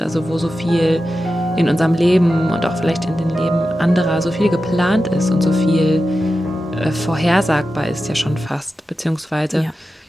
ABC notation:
X:1
M:4/4
L:1/16
Q:1/4=57
K:A#phr
V:1 name="Harp"
A2 g2 f4 e4 d2 c2 | B4 A12 |]
V:2 name="Harp" clef=bass
[A,,,G,C] E,, G, C E C G, E,, A,,, G, E,, C E C G, E,, | B,,, F,, F, D E D F, F,, D,, A,, G, C E C G, A,, |]